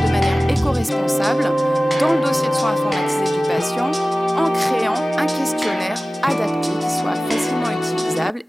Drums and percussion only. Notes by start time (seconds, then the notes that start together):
0.07 shaker
0.22 finger snap, shaker
0.40 shaker
0.56 kick, open hi-hat, high conga, shaker
0.74 shaker
0.91 shaker
1.08 shaker
1.24 open hi-hat, shaker
1.42 shaker
1.58 shaker
1.75 shaker
1.91 finger snap, open hi-hat, shaker
2.09 shaker
2.26 shaker
2.43 shaker
2.58 open hi-hat, shaker
2.77 shaker
2.92 finger snap, shaker
3.10 shaker
3.26 open hi-hat, shaker
3.44 shaker
3.60 shaker
3.78 shaker
3.93 open hi-hat, shaker
4.12 shaker
4.28 shaker
4.45 shaker
4.61 open hi-hat, shaker
4.79 shaker
4.96 shaker
5.13 shaker
5.28 open hi-hat, shaker
5.46 shaker
5.62 finger snap, shaker
5.80 shaker
5.96 open hi-hat, shaker
6.14 shaker
6.31 shaker
6.48 shaker
6.63 open hi-hat, shaker
6.81 shaker
6.98 shaker
7.15 shaker
7.30 finger snap, open hi-hat, shaker
7.49 shaker
7.65 shaker
7.82 shaker
7.98 open hi-hat, shaker
8.16 shaker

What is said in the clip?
de manière éco-responsable dans le dossier de soins informatisé du patient en créant un questionnaire adapté qui soit facilement utilisable